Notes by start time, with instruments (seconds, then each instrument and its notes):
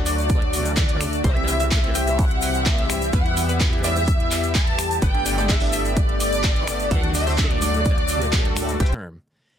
Already playing: analog synth bass D2, analog polysynth D3 A3 D4 F#4 D5, analog synth pad D3 F#3 A3 F#4
0.06 synth arpeggio sound D5, analog synth lead D5, violin section D5, open hi-hat, shaker
0.18 closed hi-hat, shaker
0.29 kick, closed hi-hat, shaker
0.42 closed hi-hat
0.53 open hi-hat, shaker
0.65 closed hi-hat, shaker
0.76 analog synth lead D5, violin section D5, kick, clap, closed hi-hat, shaker
0.89 closed hi-hat
1.01 analog polysynth A3 D4 F#4 D5, finger snap, open hi-hat, shaker
1.13 closed hi-hat, shaker
1.24 analog synth bass C2, analog polysynth C3 C4 E4 G4 E5, analog synth pad E3 G3 C4 G4, synth arpeggio sound C5, analog synth lead E5, violin section E5, kick, closed hi-hat, shaker
1.37 synth arpeggio sound C4, closed hi-hat
1.48 synth arpeggio sound C4, open hi-hat, shaker
1.60 synth arpeggio sound E5, closed hi-hat, shaker
1.71 synth arpeggio sound C4, analog synth lead E5, violin section E5, kick, clap, closed hi-hat, shaker
1.84 synth arpeggio sound C4, closed hi-hat
1.95 synth arpeggio sound G5, open hi-hat, shaker
2.07 closed hi-hat, shaker
2.19 analog synth lead F#5, violin section F#5, kick, closed hi-hat, shaker
2.31 closed hi-hat
2.42 open hi-hat, shaker
2.54 closed hi-hat, shaker
2.66 analog synth lead E5, violin section E5, kick, clap, closed hi-hat, shaker
2.78 closed hi-hat
2.90 analog polysynth C4 E4 G4 E5, finger snap, open hi-hat, shaker
3.02 closed hi-hat, shaker
3.13 analog synth bass E2, analog polysynth E3 B3 E4 G4 E5, analog synth pad B3, synth arpeggio sound B4, analog synth lead F#5, violin section F#5, kick, closed hi-hat, shaker
3.25 synth arpeggio sound E4, closed hi-hat
3.37 synth arpeggio sound E4, open hi-hat, shaker
3.49 synth arpeggio sound B4, closed hi-hat, shaker
3.60 synth arpeggio sound E4, kick, clap, closed hi-hat, shaker
3.73 synth arpeggio sound E4, closed hi-hat
3.84 synth arpeggio sound D5, analog synth lead E5, violin section E5, open hi-hat, shaker
3.96 closed hi-hat, shaker
4.08 kick, closed hi-hat, shaker
4.20 closed hi-hat
4.31 clap, open hi-hat, shaker
4.43 closed hi-hat, shaker
4.55 analog synth lead A5, violin section A5, kick, clap, closed hi-hat, shaker
4.67 closed hi-hat
4.79 finger snap, open hi-hat, shaker
4.91 closed hi-hat, shaker
5.02 analog synth bass G1, analog polysynth G2 B3 G4 A4 D5, analog synth pad D3 A3, synth arpeggio sound B4, analog synth lead G5, violin section G5, kick, closed hi-hat, shaker
5.14 synth arpeggio sound D4, closed hi-hat
5.26 synth arpeggio sound D4, open hi-hat, shaker
5.38 synth arpeggio sound D5, closed hi-hat, shaker
5.49 synth arpeggio sound D4, analog synth lead E5, violin section E5, kick, clap, closed hi-hat, shaker
5.62 synth arpeggio sound D4, closed hi-hat
5.73 synth arpeggio sound E5, open hi-hat, shaker
5.85 closed hi-hat, shaker
5.96 analog synth lead D5, violin section D5, kick, closed hi-hat, shaker
6.09 closed hi-hat
6.20 analog synth lead D5, violin section D5, open hi-hat, shaker
6.33 closed hi-hat, shaker
6.44 kick, clap, closed hi-hat, shaker
6.56 closed hi-hat
6.67 analog polysynth B3 G4 A4 D5, finger snap, open hi-hat, shaker
6.80 closed hi-hat, shaker
6.91 analog synth bass D2, analog polysynth D3 A3 F#4 D5, analog synth pad F#3 F#4, synth arpeggio sound A4, analog synth lead F#5, violin section F#5, kick, closed hi-hat, shaker
7.03 synth arpeggio sound D4, closed hi-hat
7.14 synth arpeggio sound D4, analog synth lead E5, violin section E5, open hi-hat, shaker
7.27 synth arpeggio sound C5, closed hi-hat, shaker
7.38 synth arpeggio sound D4, kick, clap, closed hi-hat, shaker
7.50 synth arpeggio sound D4, analog synth lead D5, closed hi-hat
7.62 synth arpeggio sound D5, analog synth lead D5, violin section D5, open hi-hat, shaker
7.74 closed hi-hat, shaker
7.85 kick, closed hi-hat, shaker
7.98 closed hi-hat
8.08 open hi-hat, shaker
8.22 closed hi-hat, shaker
8.33 violin section A4, analog synth lead A4, kick, clap, closed hi-hat, shaker
8.45 closed hi-hat
8.56 analog polysynth A3 D4 F#4 D5, finger snap, open hi-hat, shaker
8.68 closed hi-hat, shaker
8.80 analog synth bass C2, analog polysynth C3 C4 E4 G4 E5, analog synth pad E3 G3 C4 G4, synth arpeggio sound G4, analog synth lead C5, violin section C5, kick, closed hi-hat, shaker